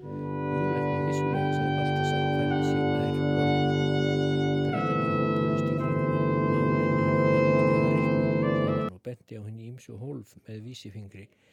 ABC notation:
X:1
M:4/4
L:1/16
Q:1/4=56
K:G
V:1 name="Cornet"
B4 g4 f8 | e4 c8- c2 d e |]
V:2 name="French horn section"
D4 D12 | C4 C12 |]
V:3 name="Euphonium" clef=bass
G,4 G,12 | A,4 A,12 |]
V:4 name="Trombone" clef=bass
D,4 D,12 | E,4 E,12 |]
V:5 name="Tuba" clef=bass
G,,,16 | G,,,16 |]